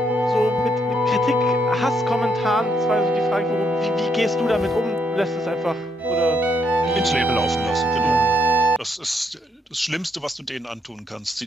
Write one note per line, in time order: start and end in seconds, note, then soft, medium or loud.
0.00 2.58 B2 medium
0.00 0.11 F#5 medium
0.07 0.91 B3 medium
0.07 0.89 A4 medium
0.07 0.95 A5 medium
0.90 1.74 A4 medium
0.90 1.76 B5 medium
0.95 1.77 B3 medium
1.77 2.61 B3 medium
1.77 2.63 A4 medium
1.77 2.39 A5 medium
2.41 2.60 F#5 medium
2.60 5.79 E3 medium
2.60 3.46 G4 medium
2.60 3.49 F#5 medium
2.65 3.47 B3 medium
3.47 5.67 B3 medium
3.47 5.78 G4 medium
3.47 5.60 E5 medium
6.00 8.76 E2 medium
6.00 6.84 B3 medium
6.00 6.44 E5 medium
6.00 6.42 E5 medium
6.42 6.64 F#5 medium
6.42 6.50 F#5 medium
6.65 6.85 A5 medium
6.65 6.86 A5 medium
6.85 8.76 B3 medium
6.85 7.69 G5 medium
6.85 7.72 G5 medium
7.70 8.76 A5 loud
7.70 8.76 A5 medium